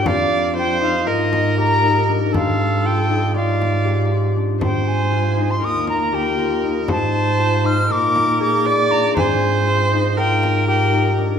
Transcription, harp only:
\new Staff \with { instrumentName = "Harp" } { \time 9/8 \key f \dorian \tempo 4. = 79 c'4 f'8 ees'8 f'4 g'8 ees'8 d'8 | c'4 f'8 ees'8 f'4 g'8 f'8 d'8 | c'4 f'8 ees'8 f'4 g'8 f'8 ees'8 | c'4 f'8 ees'8 f'4 aes'8 f'8 d'8 |
c'4 f'8 ees'8 f'4 g'8 ees'8 d'8 | }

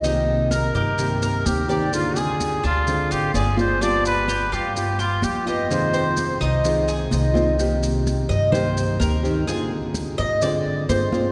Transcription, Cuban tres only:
\new Staff \with { instrumentName = "Cuban tres" } { \time 4/4 \key c \minor \tempo 4 = 127 ees'4 bes'8 g'4 bes'4 d''8~ | d''8 aes'4 d'4 f'8 d''4 | d'4 g'8 f'4 g'4 ees''8~ | ees''8 c''4 ees'4 aes'8 ees''4 |
r4. ees''8 c''4 bes'4 | aes'8 r4 ees''8 d''4 c''4 | }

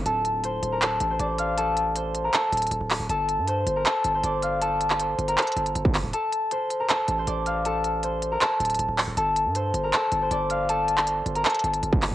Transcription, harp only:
\new Staff \with { instrumentName = "Harp" } { \time 4/4 \key d \minor \tempo 4 = 158 <a' a''>4 <c'' c'''>8. <bes' bes''>16 <a' a''>8. <c'' c'''>16 <d'' d'''>8 <f'' f'''>8 | <a' a''>4 <c'' c'''>8. <bes' bes''>16 <a' a''>2 | <a' a''>4 <c'' c'''>8. <bes' bes''>16 <a' a''>8. <c'' c'''>16 <d'' d'''>8 <f'' f'''>8 | <a' a''>4 <c'' c'''>8. <bes' bes''>16 a'2 |
<a' a''>4 <c'' c'''>8. <bes' bes''>16 <a' a''>8. <c'' c'''>16 <d'' d'''>8 <f'' f'''>8 | <a' a''>4 <c'' c'''>8. <bes' bes''>16 <a' a''>2 | <a' a''>4 <c'' c'''>8. <bes' bes''>16 <a' a''>8. <c'' c'''>16 <d'' d'''>8 <f'' f'''>8 | <a' a''>4 <c'' c'''>8. <bes' bes''>16 <a' a''>2 | }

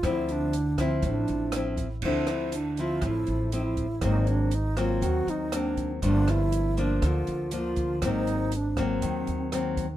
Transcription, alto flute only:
\new Staff \with { instrumentName = "Alto flute" } { \time 4/4 \key d \minor \tempo 4 = 120 e'8 d'4 c'8 d'4. r8 | d'8 e'8 d'8 f'8 e'4 e'4 | dis'8 d'8 dis'8 f'8 fis'8 dis'8 d'8. r16 | d'8 e'4 d'8 f'4 f'4 |
dis'4 d'8 bis2 r8 | }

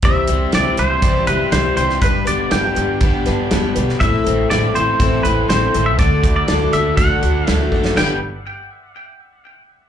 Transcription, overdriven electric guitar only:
\new Staff \with { instrumentName = "Overdriven electric guitar" } { \time 4/4 \key g \major \tempo 4 = 121 c8 g8 e'8 e8 g8 e'8 g8 e8 | g,8 b8 d'8 g8 b8 d'8 b8 g8 | a,8 c'8 e'8 e8 c'8 e'8 c'8 e8 | d8 a8 d'8 d8 a8 d'8 a8 d8 |
<g b d' b'>8 r2. r8 | }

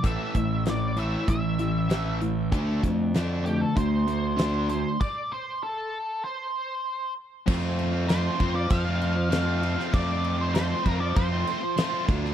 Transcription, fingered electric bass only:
\new Staff \with { instrumentName = "Fingered electric bass" } { \clef bass \time 4/4 \key f \major \tempo 4 = 97 a,,16 r16 a,,4. a,,2 | d,8 f,4. d,2 | r1 | f,4. f,8 f,2 |
f,4. f,8 f,8 r4 d,8 | }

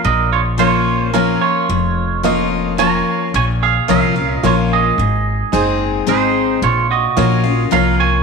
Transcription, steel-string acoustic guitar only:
\new Staff \with { instrumentName = "Steel-string acoustic guitar" } { \time 3/4 \key bes \minor \tempo 4 = 110 << { r4 <f bes des' f'>4 <f bes des' f'>4 | r4 <f bes des' f'>4 <f bes des' f'>4 | r4 <f bes des' f'>8 <des' f'>8 <f bes des' f'>4 | r4 <aes c' ees' aes'>4 <aes c' ees' aes'>4 |
r4 <f bes des' f'>8 <des' f'>8 <f bes des' f'>4 | } \\ { bes,2 r4 | f,2 r4 | bes,2 r4 | aes,2 r4 |
bes,2 r4 | } >> }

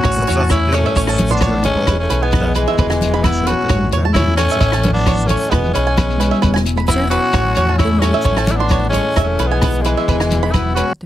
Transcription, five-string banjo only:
\new Staff \with { instrumentName = "Five-string banjo" } { \time 4/4 \key a \major \tempo 4 = 132 cis''16 r16 cis''16 a''16 cis''16 r16 cis''16 e''16 cis''16 a''16 r16 c'''16 cis''16 r8. | b'16 r16 b'16 gis''16 b'16 r16 b'16 e''16 b'16 gis''16 r16 b''16 b'16 r16 b'16 r16 | cis''16 r16 cis''16 a''16 cis''16 r16 cis''16 e''16 e''16 a''16 r8 cis''16 r16 cis''16 r16 | b'16 r16 b'16 gis''16 b'16 r16 b'16 e''16 b'16 gis''16 r16 b''16 b'16 r16 b'16 r16 |
cis''16 r16 cis''16 a''16 cis''16 r16 cis''16 e''16 cis''16 a''16 r16 c'''16 cis''16 r16 cis''16 r16 | e''16 r16 b'16 gis''16 b'16 r16 b'16 e''16 b'16 gis''16 r16 b''16 b'16 r16 b'16 r16 | }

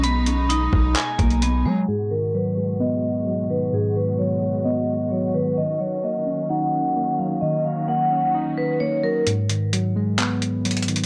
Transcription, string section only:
\new Staff \with { instrumentName = "String section" } { \clef bass \time 4/4 \key gis \minor \tempo 4 = 130 << { dis'1 | fis'1~ | fis'1~ | fis'1~ |
fis'1 | r1 | } \\ { <b, gis>1 | <b, gis>1~ | <b, gis>1 | <dis cis'>1~ |
<dis cis'>1 | r1 | } >> }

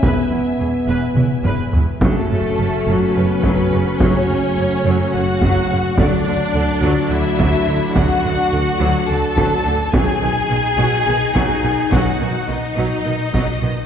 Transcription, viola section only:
\new Staff \with { instrumentName = "Viola section" } { \clef bass \time 7/8 \key fis \minor \tempo 4 = 106 << { r2. r8 | cis'2.~ cis'8~ | cis'2.~ cis'8 | d'2.~ d'8~ |
d'2.~ d'8 | dis'2.~ dis'8~ | dis'2.~ dis'8 | } \\ { b'8 e'8 gis'8 b'8 e'8 b'8 e'8 | fis8 cis8 cis8 fis8 cis8 fis8 cis8 | fis8 cis8 cis8 fis8 cis8 fis8 cis8 | fis8 d8 d8 fis8 d8 fis8 d8 |
fis8 d8 d8 fis8 d8 fis8 d8 | fis8 dis8 dis8 fis8 dis8 fis8 dis8 | fis8 dis8 dis8 fis8 dis8 fis8 dis8 | } >> }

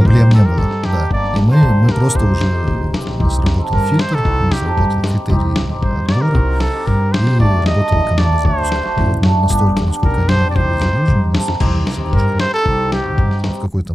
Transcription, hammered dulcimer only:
\new Staff \with { instrumentName = "Hammered dulcimer" } { \time 2/4 \tempo 4 = 114 <c' ees' g'>8 r16 <c' ees' g'>16 r8 <c' ees' a'>16 r16 | <bes d' g'>8 r16 <bes d' g'>16 r8 <bes d' g'>16 r16 | <c' ees' g'>8 r16 <c' ees' g'>16 r8 <c' ees' g'>16 r16 | <c' ees' g'>8 r16 <c' ees' a'>16 r8 <c' ees' g'>16 r16 |
<c' ees' fis'>8 r16 <c' ees' a'>16 r8 <c' ees' g'>16 r16 | <c' ees' g'>8 r16 <c' ees' g'>16 r8 <c' ees' g'>16 r16 | <c' ees' fis'>8 r16 <c' ees' g'>16 r8 <c' ees' g'>16 r16 | <a d' fis'>8 r16 <a d' fis'>16 r8 <a d' fis'>16 r16 |
<a d' fis'>8 r16 <a d' fis'>16 r8 <a d' fis'>16 r16 | <b d' g'>8 r16 <b d' g'>16 r8 <b d' g'>16 r16 | <c' ees' g'>8 r16 <c' ees' g'>16 r8 <c' ees' a'>16 r16 | <c' ees' g'>8 r16 <c' ees' g'>16 r8 <c' ees' bes'>16 r16 |
<c' ees' g'>8 r16 <c' ees' fis'>16 r8 <c' ees' g'>16 r16 | }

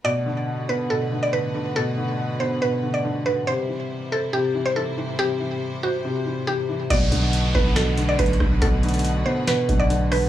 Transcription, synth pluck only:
\new Staff \with { instrumentName = "Synth pluck" } { \time 4/4 \key b \phrygian \tempo 4 = 140 d''4. b'8 a'8. d''16 b'4 | a'4. c''8 b'8. d''8. b'8 | c''4. a'8 g'8. c''16 a'4 | g'4. fis'4. g'4 |
d''4. b'8 a'8. d''16 b'4 | a'4. c''8 b'8. d''8. b'8 | }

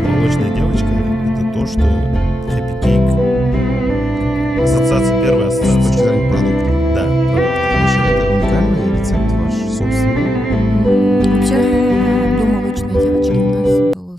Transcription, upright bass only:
\new Staff \with { instrumentName = "Upright bass" } { \clef bass \time 4/4 \key c \major \tempo 4 = 86 f,,8 r16 f,,16 g,,8 f,,8 r16 f,16 d,16 c,16 f,,16 r16 b,,8 | c,8 r16 c,16 b,,8 a,,8 b,,8 c,8 b,,8 b,,8 | c,8 r16 c,16 b,,8 d,8 c,8 e,8 c,8 g,,8 | a,,8 r16 a,,16 a,,8 g,,8 a,,8 b,,8 a,,8 g,,8 |
g,,8 r16 g,,16 a,,8 g,,8 r16 g,16 e,16 d,16 b,,8 b,,16 r16 | }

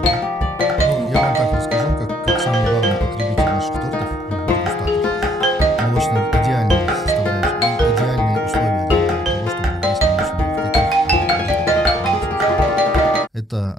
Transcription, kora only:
<<
  \new Staff \with { instrumentName = "Kora" } { \time 12/8 \key f \dorian \tempo 4. = 108 ees'8 g'8 d''4 c''4 ees'4 f'4. ees'8~ | ees'8 g'8 d''4 c''4 ees'4 f'4. ees'8 | c''8 aes'4 c''8 aes'4 ees'8 ees'4 bes'4. | c''8 aes'4 c''8 aes'4 ees'8 ees'4 bes'4. |
c''8 aes'4 c''4. ees'8 ees'4 bes'4. | g''16 aes''16 f''16 aes''16 g''16 aes''16 c''16 ees''16 d''16 bes'16 c''16 aes'16 bes'16 g'16 aes'16 f'16 g'16 f'16 g'16 ees'16 f'16 d'16 ees'16 f'16 | }
  \new Staff \with { instrumentName = "Kora" } { \clef bass \time 12/8 \key f \dorian f4 r8 f4 r8 ees4 r8 ees'4 r8 | f4 r8 f4 r8 ees4 r8 ees'4 r8 | f4 r8 f'4 c'8 r4 ees4 ees4 | f4 r8 f'4 c'8 r4 ees4 ees4 |
f4 r8 f'4 c'8 r4 ees4 ees4 | f4 r8 f'4 c'8 r4 ees4 ees4 | }
>>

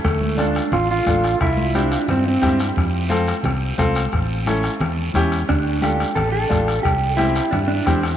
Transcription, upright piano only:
\new Staff \with { instrumentName = "Upright piano" } { \time 4/4 \key d \minor \tempo 4 = 176 r4 <d' f' a'>8 r4. <d' f' a'>8 r8 | r4 <c' e' g'>8 r4. <c' e' g'>8 r8 | r4 <c' f' a'>8 r4. <c' f' a'>8 r8 | r4 <cis' e' a'>8 r4. <cis' e' g'>8 r8 |
r4 <d' f' a'>8 r4. <d' f' a'>8 r8 | r4 <c' e' g'>8 r4. <c' e' g'>8 r8 | }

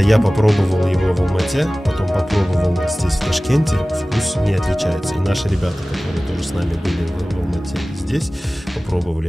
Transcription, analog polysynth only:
\new Staff \with { instrumentName = "Analog polysynth" } { \time 4/4 \key des \major \tempo 4 = 132 <des' f' aes' des''>8 <des' f' aes' des''>8 <des' f' aes' des''>8 <des' f' aes' des''>8 <des' f' aes' bes'>8 <des' f' aes' des''>8 <des' f' aes' des''>8 <des' f' aes' des''>8 | <ees' ges' bes' ees''>8 <ees' ges' bes' ees''>8 <ees' ges' bes' ees''>8 <ees' ges' bes' ees''>8 <ees' ges' bes' ees''>8 <ees' ges' bes' ees''>8 <ees' ges' bes' ees''>8 <ees' ges' bes' ees''>8 | <ees' ges' bes' ees''>8 <ees' ges' bes' ees''>8 <ees' ges' bes' ees''>8 <ees' ges' bes' ees''>8 <ees' ges' bes' ees''>8 <ees' ges' bes' ees''>8 <ees' ges' bes' ees''>8 <ees' ges' bes' ees''>8 | r1 |
r1 | }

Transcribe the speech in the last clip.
я попробовал его в Алмате, потом попробовал здесь, в Ташкенте, вкус не отличается. И наши ребята, которые тоже с нами были в, в Алмате и здесь, попробовали,